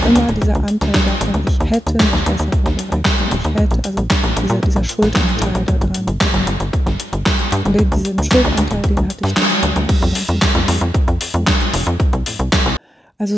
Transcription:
0.02 0.13 D2 medium
0.02 closed hi-hat soft
0.15 0.26 D2 medium
0.15 closed hi-hat medium
0.29 0.39 D1 medium
0.29 closed hi-hat soft
0.42 kick loud
0.42 closed hi-hat medium
0.55 0.66 D2 medium
0.55 closed hi-hat soft
0.68 closed hi-hat medium
0.81 0.92 D2 medium
0.81 snare soft
0.81 closed hi-hat soft
0.94 kick loud
0.94 snare loud
0.94 clap medium
0.94 closed hi-hat medium
1.08 closed hi-hat soft
1.21 1.31 A1 medium
1.21 closed hi-hat medium
1.34 1.45 D2 medium
1.34 closed hi-hat soft
1.47 kick loud
1.47 closed hi-hat medium
1.60 1.71 D#2 medium
1.60 closed hi-hat soft
1.74 closed hi-hat medium
1.87 1.97 D#2 medium
1.87 closed hi-hat soft
2.00 kick loud
2.00 snare loud
2.00 clap medium
2.00 closed hi-hat medium
2.13 2.24 D#2 medium
2.13 closed hi-hat soft
2.26 2.37 D#2 medium
2.26 closed hi-hat medium
2.39 2.50 D#2 medium
2.39 closed hi-hat soft
2.52 kick loud
2.52 closed hi-hat medium
2.66 2.76 D#2 medium
2.66 snare soft
2.66 closed hi-hat soft
2.79 closed hi-hat medium
2.92 3.03 D#2 medium
2.92 closed hi-hat soft
3.05 kick loud
3.05 snare loud
3.05 clap medium
3.05 closed hi-hat medium
3.18 closed hi-hat soft
3.31 3.42 D#1 medium
3.31 closed hi-hat medium
3.44 3.55 D#2 medium
3.44 closed hi-hat soft
3.58 kick loud
3.58 closed hi-hat medium
3.71 3.82 A#1 medium
3.71 closed hi-hat soft
3.84 closed hi-hat medium
3.97 4.08 A#1 medium
3.97 closed hi-hat soft
4.10 kick loud
4.10 snare loud
4.10 clap medium
4.10 closed hi-hat medium
4.24 4.34 A#1 medium
4.24 closed hi-hat soft
4.37 4.47 A#1 medium
4.37 closed hi-hat medium
4.50 4.60 A#2 medium
4.50 closed hi-hat soft
4.63 kick loud
4.63 closed hi-hat medium
4.76 4.87 A#1 medium
4.76 closed hi-hat soft
4.89 closed hi-hat medium
5.02 5.13 A#1 medium
5.02 snare soft
5.02 closed hi-hat soft
5.15 kick loud
5.15 snare loud
5.15 clap medium
5.15 closed hi-hat medium
5.29 closed hi-hat soft
5.42 5.52 A#1 loud
5.42 closed hi-hat medium
5.55 5.66 A#1 medium
5.55 closed hi-hat soft
5.68 kick loud
5.68 closed hi-hat medium
5.81 5.92 G1 medium
5.81 closed hi-hat soft
5.94 closed hi-hat medium
6.07 6.18 G1 medium
6.07 closed hi-hat soft
6.21 kick loud
6.21 snare loud
6.21 clap medium
6.21 closed hi-hat medium
6.34 6.45 G1 medium
6.34 closed hi-hat soft
6.47 6.58 G1 medium
6.47 closed hi-hat medium
6.60 6.71 G1 medium
6.60 closed hi-hat soft
6.73 kick loud
6.73 closed hi-hat medium
6.86 6.97 G1 medium
6.86 snare soft
6.86 closed hi-hat soft
7.00 closed hi-hat medium
7.13 7.24 G1 medium
7.13 closed hi-hat soft
7.26 kick loud
7.26 snare loud
7.26 clap medium
7.26 closed hi-hat medium
7.39 closed hi-hat soft
7.52 7.63 G2 medium
7.52 closed hi-hat medium
7.65 7.76 G1 medium
7.65 closed hi-hat soft
7.79 kick loud
7.79 closed hi-hat medium
7.92 8.03 D2 medium
7.92 closed hi-hat soft
8.05 closed hi-hat medium
8.18 8.29 D2 medium
8.18 closed hi-hat soft
8.31 kick loud
8.31 snare loud
8.31 clap medium
8.31 closed hi-hat medium
8.44 8.55 D2 medium
8.44 closed hi-hat soft
8.57 8.68 D2 medium
8.57 closed hi-hat medium
8.71 8.82 D1 medium
8.71 closed hi-hat soft
8.84 kick loud
8.84 closed hi-hat medium
8.97 9.08 D2 medium
8.97 closed hi-hat soft
9.10 closed hi-hat medium
9.23 9.34 G2 medium
9.23 snare soft
9.23 closed hi-hat soft
9.37 snare loud
9.37 clap medium
9.37 closed hi-hat medium
9.50 closed hi-hat soft
9.63 9.74 D2 medium
9.63 closed hi-hat loud
9.76 9.87 D2 medium
9.76 closed hi-hat soft
9.89 kick loud
9.89 closed hi-hat medium
9.89 crash loud
10.02 10.13 F2 medium
10.02 closed hi-hat soft
10.15 open hi-hat loud
10.28 10.39 F2 medium
10.28 closed hi-hat soft
10.42 kick loud
10.42 snare loud
10.42 clap medium
10.42 closed hi-hat medium
10.55 10.66 F2 medium
10.55 closed hi-hat soft
10.68 10.79 F2 medium
10.68 open hi-hat loud
10.81 10.92 F2 medium
10.81 closed hi-hat soft
10.94 kick loud
10.94 closed hi-hat medium
11.08 11.18 F2 medium
11.08 closed hi-hat soft
11.21 open hi-hat loud
11.34 11.45 F2 medium
11.34 closed hi-hat soft
11.47 kick loud
11.47 snare loud
11.47 clap loud
11.47 closed hi-hat medium
11.60 closed hi-hat soft
11.74 11.84 F1 medium
11.74 open hi-hat loud
11.87 11.97 F2 medium
11.87 closed hi-hat soft
12.00 kick loud
12.00 closed hi-hat medium
12.13 12.24 C2 medium
12.13 closed hi-hat soft
12.26 open hi-hat loud
12.39 12.50 C2 medium
12.39 closed hi-hat soft
12.52 kick loud
12.52 snare loud
12.52 clap loud
12.52 closed hi-hat medium
12.66 12.76 C2 medium
12.66 closed hi-hat soft

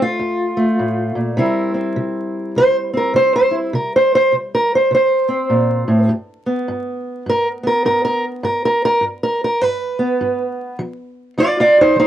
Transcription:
0.00 0.14 F2 medium
0.00 0.56 A3 soft
0.00 1.19 F4 loud
0.19 0.74 F2 medium
0.57 1.35 A3 soft
0.79 1.15 A2 medium
1.15 1.37 A#2 medium
1.37 1.92 C3 medium
1.37 4.88 G3 medium
1.37 1.74 C4 medium
1.37 3.50 E4 medium
1.37 2.57 A#4 medium
1.74 2.92 C4 soft
1.96 2.51 C3 medium
2.56 3.10 C3 medium
2.56 2.76 C5 loud
2.93 3.71 C4 medium
2.93 3.15 A#4 medium
3.14 3.68 C3 medium
3.14 3.35 C5 loud
3.36 3.54 C5 loud
3.51 3.71 E4 soft
3.73 4.27 C3 medium
3.73 3.94 A#4 medium
3.96 4.14 C5 loud
4.15 4.33 C5 loud
4.32 4.86 C3 medium
4.55 4.73 A#4 loud
4.75 4.93 C5 loud
4.91 5.45 C3 medium
4.91 6.10 C5 loud
5.28 6.06 C4 medium
5.50 5.86 A#2 medium
5.88 6.09 A2 medium
6.09 6.63 G2 medium
6.46 7.62 B3 soft
6.68 7.22 G2 medium
7.26 7.80 G2 medium
7.26 7.47 A#4 loud
7.63 8.41 B3 medium
7.63 7.85 A#4 loud
7.85 8.39 G2 medium
7.85 8.03 A#4 medium
8.05 8.24 A#4 loud
8.43 8.98 G2 medium
8.43 8.64 A#4 medium
8.65 8.84 A#4 medium
8.85 9.04 A#4 loud
9.01 9.56 G2 medium
9.23 9.42 A#4 loud
9.44 9.61 A#4 medium
9.61 10.16 G2 medium
9.61 10.79 B4 medium
9.99 10.77 B3 medium
10.21 10.75 G2 medium
10.79 11.33 F3 medium
11.37 11.92 F3 medium
11.37 11.57 F4 medium
11.37 11.58 D5 loud
11.60 11.78 F4 medium
11.60 11.79 D5 loud
11.81 11.98 D#4 medium
11.81 11.98 C5 loud
11.96 12.06 F3 medium
11.96 12.06 D#4 medium
11.96 12.06 C5 loud

